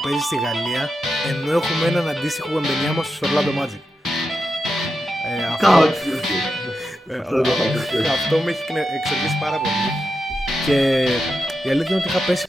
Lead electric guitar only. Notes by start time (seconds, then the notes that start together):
0.04 D6
0.12 A5
0.21 D6
0.34 A5
0.44 B5
0.54 E5
0.66 B5
0.74 E5
0.83 D5
1.05 B4
1.44 A4
1.59 A4
1.88 D5
2.17 B4
2.45 A4
2.66 A4
3.25 G4
4.30 E5
4.69 D5
4.79 D5
5.08 G5
5.39 E5
5.68 D5
5.85 D5
6.45 B4
7.49 D5
7.90 E5
8.01 E5
8.31 D5
8.70 F#5
9.08 G5
9.49 A5
9.88 G5
10.69 E5
11.08 D5
11.20 D5
11.29 E5
11.49 D5
11.69 D5
11.88 E5
12.07 D5